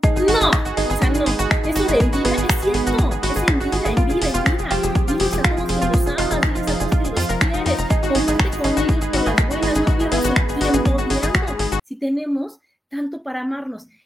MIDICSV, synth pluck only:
0, 0, Header, 1, 2, 480
1, 0, Start_track
1, 0, Tempo, 491803
1, 34, Time_signature, 4, 2, 24, 8
1, 11514, End_track
2, 0, Start_track
2, 0, Title_t, "Synth pluck"
2, 0, Program_c, 0, 84
2, 33, Note_on_c, 0, 68, 83
2, 77, Note_off_c, 0, 68, 0
2, 158, Note_on_c, 0, 68, 75
2, 258, Note_off_c, 0, 68, 0
2, 272, Note_on_c, 0, 66, 103
2, 381, Note_off_c, 0, 66, 0
2, 398, Note_on_c, 0, 68, 78
2, 438, Note_off_c, 0, 68, 0
2, 513, Note_on_c, 0, 68, 81
2, 621, Note_off_c, 0, 68, 0
2, 638, Note_on_c, 0, 66, 99
2, 738, Note_off_c, 0, 66, 0
2, 753, Note_on_c, 0, 68, 77
2, 796, Note_off_c, 0, 68, 0
2, 877, Note_on_c, 0, 68, 77
2, 977, Note_off_c, 0, 68, 0
2, 991, Note_on_c, 0, 66, 101
2, 1100, Note_off_c, 0, 66, 0
2, 1116, Note_on_c, 0, 68, 74
2, 1157, Note_off_c, 0, 68, 0
2, 1231, Note_on_c, 0, 68, 78
2, 1340, Note_off_c, 0, 68, 0
2, 1356, Note_on_c, 0, 66, 105
2, 1457, Note_off_c, 0, 66, 0
2, 1473, Note_on_c, 0, 68, 81
2, 1516, Note_off_c, 0, 68, 0
2, 1598, Note_on_c, 0, 68, 78
2, 1698, Note_off_c, 0, 68, 0
2, 1713, Note_on_c, 0, 66, 100
2, 1821, Note_off_c, 0, 66, 0
2, 1838, Note_on_c, 0, 68, 75
2, 1878, Note_off_c, 0, 68, 0
2, 1953, Note_on_c, 0, 68, 84
2, 2061, Note_off_c, 0, 68, 0
2, 2077, Note_on_c, 0, 66, 106
2, 2177, Note_off_c, 0, 66, 0
2, 2193, Note_on_c, 0, 68, 80
2, 2236, Note_off_c, 0, 68, 0
2, 2318, Note_on_c, 0, 68, 74
2, 2418, Note_off_c, 0, 68, 0
2, 2433, Note_on_c, 0, 66, 101
2, 2541, Note_off_c, 0, 66, 0
2, 2558, Note_on_c, 0, 68, 76
2, 2598, Note_off_c, 0, 68, 0
2, 2673, Note_on_c, 0, 68, 79
2, 2781, Note_off_c, 0, 68, 0
2, 2797, Note_on_c, 0, 66, 98
2, 2897, Note_off_c, 0, 66, 0
2, 2912, Note_on_c, 0, 68, 83
2, 2956, Note_off_c, 0, 68, 0
2, 3037, Note_on_c, 0, 68, 74
2, 3137, Note_off_c, 0, 68, 0
2, 3152, Note_on_c, 0, 66, 101
2, 3260, Note_off_c, 0, 66, 0
2, 3278, Note_on_c, 0, 68, 80
2, 3318, Note_off_c, 0, 68, 0
2, 3393, Note_on_c, 0, 68, 83
2, 3501, Note_off_c, 0, 68, 0
2, 3517, Note_on_c, 0, 66, 103
2, 3617, Note_off_c, 0, 66, 0
2, 3633, Note_on_c, 0, 68, 78
2, 3676, Note_off_c, 0, 68, 0
2, 3758, Note_on_c, 0, 68, 79
2, 3858, Note_off_c, 0, 68, 0
2, 3873, Note_on_c, 0, 65, 98
2, 3981, Note_off_c, 0, 65, 0
2, 3998, Note_on_c, 0, 68, 79
2, 4038, Note_off_c, 0, 68, 0
2, 4112, Note_on_c, 0, 68, 82
2, 4221, Note_off_c, 0, 68, 0
2, 4237, Note_on_c, 0, 65, 104
2, 4337, Note_off_c, 0, 65, 0
2, 4354, Note_on_c, 0, 68, 81
2, 4397, Note_off_c, 0, 68, 0
2, 4478, Note_on_c, 0, 68, 75
2, 4578, Note_off_c, 0, 68, 0
2, 4592, Note_on_c, 0, 65, 101
2, 4700, Note_off_c, 0, 65, 0
2, 4717, Note_on_c, 0, 68, 77
2, 4758, Note_off_c, 0, 68, 0
2, 4832, Note_on_c, 0, 68, 80
2, 4941, Note_off_c, 0, 68, 0
2, 4959, Note_on_c, 0, 65, 99
2, 5058, Note_off_c, 0, 65, 0
2, 5073, Note_on_c, 0, 68, 76
2, 5116, Note_off_c, 0, 68, 0
2, 5198, Note_on_c, 0, 68, 77
2, 5298, Note_off_c, 0, 68, 0
2, 5312, Note_on_c, 0, 65, 104
2, 5421, Note_off_c, 0, 65, 0
2, 5437, Note_on_c, 0, 68, 77
2, 5478, Note_off_c, 0, 68, 0
2, 5553, Note_on_c, 0, 68, 78
2, 5661, Note_off_c, 0, 68, 0
2, 5676, Note_on_c, 0, 65, 103
2, 5777, Note_off_c, 0, 65, 0
2, 5792, Note_on_c, 0, 68, 83
2, 5836, Note_off_c, 0, 68, 0
2, 5917, Note_on_c, 0, 68, 77
2, 6017, Note_off_c, 0, 68, 0
2, 6031, Note_on_c, 0, 65, 103
2, 6140, Note_off_c, 0, 65, 0
2, 6155, Note_on_c, 0, 68, 77
2, 6197, Note_off_c, 0, 68, 0
2, 6272, Note_on_c, 0, 68, 82
2, 6380, Note_off_c, 0, 68, 0
2, 6395, Note_on_c, 0, 65, 95
2, 6496, Note_off_c, 0, 65, 0
2, 6511, Note_on_c, 0, 68, 79
2, 6556, Note_off_c, 0, 68, 0
2, 6636, Note_on_c, 0, 68, 73
2, 6737, Note_off_c, 0, 68, 0
2, 6751, Note_on_c, 0, 65, 97
2, 6860, Note_off_c, 0, 65, 0
2, 6875, Note_on_c, 0, 68, 74
2, 6917, Note_off_c, 0, 68, 0
2, 6991, Note_on_c, 0, 65, 106
2, 7064, Note_off_c, 0, 65, 0
2, 7117, Note_on_c, 0, 70, 82
2, 7184, Note_off_c, 0, 70, 0
2, 7233, Note_on_c, 0, 80, 80
2, 7341, Note_off_c, 0, 80, 0
2, 7357, Note_on_c, 0, 63, 102
2, 7457, Note_off_c, 0, 63, 0
2, 7473, Note_on_c, 0, 63, 98
2, 7545, Note_off_c, 0, 63, 0
2, 7598, Note_on_c, 0, 82, 76
2, 7698, Note_off_c, 0, 82, 0
2, 7712, Note_on_c, 0, 68, 81
2, 7820, Note_off_c, 0, 68, 0
2, 7837, Note_on_c, 0, 66, 106
2, 7937, Note_off_c, 0, 66, 0
2, 7952, Note_on_c, 0, 68, 77
2, 7996, Note_off_c, 0, 68, 0
2, 8078, Note_on_c, 0, 68, 74
2, 8178, Note_off_c, 0, 68, 0
2, 8193, Note_on_c, 0, 66, 104
2, 8301, Note_off_c, 0, 66, 0
2, 8319, Note_on_c, 0, 68, 76
2, 8358, Note_off_c, 0, 68, 0
2, 8434, Note_on_c, 0, 68, 74
2, 8541, Note_off_c, 0, 68, 0
2, 8559, Note_on_c, 0, 66, 98
2, 8658, Note_off_c, 0, 66, 0
2, 8673, Note_on_c, 0, 68, 81
2, 8717, Note_off_c, 0, 68, 0
2, 8800, Note_on_c, 0, 68, 78
2, 8898, Note_off_c, 0, 68, 0
2, 8915, Note_on_c, 0, 66, 101
2, 9022, Note_off_c, 0, 66, 0
2, 9039, Note_on_c, 0, 68, 82
2, 9079, Note_off_c, 0, 68, 0
2, 9155, Note_on_c, 0, 68, 80
2, 9262, Note_off_c, 0, 68, 0
2, 9280, Note_on_c, 0, 66, 98
2, 9379, Note_off_c, 0, 66, 0
2, 9396, Note_on_c, 0, 68, 77
2, 9438, Note_off_c, 0, 68, 0
2, 9520, Note_on_c, 0, 68, 79
2, 9618, Note_off_c, 0, 68, 0
2, 9634, Note_on_c, 0, 66, 99
2, 9742, Note_off_c, 0, 66, 0
2, 9759, Note_on_c, 0, 68, 77
2, 9799, Note_off_c, 0, 68, 0
2, 9875, Note_on_c, 0, 68, 80
2, 9982, Note_off_c, 0, 68, 0
2, 9999, Note_on_c, 0, 66, 102
2, 10098, Note_off_c, 0, 66, 0
2, 10114, Note_on_c, 0, 68, 81
2, 10157, Note_off_c, 0, 68, 0
2, 10240, Note_on_c, 0, 68, 75
2, 10338, Note_off_c, 0, 68, 0
2, 10355, Note_on_c, 0, 66, 104
2, 10462, Note_off_c, 0, 66, 0
2, 10479, Note_on_c, 0, 68, 77
2, 10518, Note_off_c, 0, 68, 0
2, 10594, Note_on_c, 0, 68, 78
2, 10701, Note_off_c, 0, 68, 0
2, 10720, Note_on_c, 0, 66, 101
2, 10819, Note_off_c, 0, 66, 0
2, 10835, Note_on_c, 0, 68, 77
2, 10877, Note_off_c, 0, 68, 0
2, 10959, Note_on_c, 0, 68, 81
2, 11058, Note_off_c, 0, 68, 0
2, 11074, Note_on_c, 0, 66, 102
2, 11181, Note_off_c, 0, 66, 0
2, 11199, Note_on_c, 0, 68, 78
2, 11239, Note_off_c, 0, 68, 0
2, 11314, Note_on_c, 0, 68, 76
2, 11422, Note_off_c, 0, 68, 0
2, 11438, Note_on_c, 0, 66, 99
2, 11514, Note_off_c, 0, 66, 0
2, 11514, End_track
0, 0, End_of_file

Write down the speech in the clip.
no, o sea, no. Eso de en vida es cierto, es en vida, en vida, en vida. Diles a todos que los amas, diles a todos que los quieres, comparte con ellos por las buenas, no pierdas el tiempo odiando si tenemos tanto para amarnos.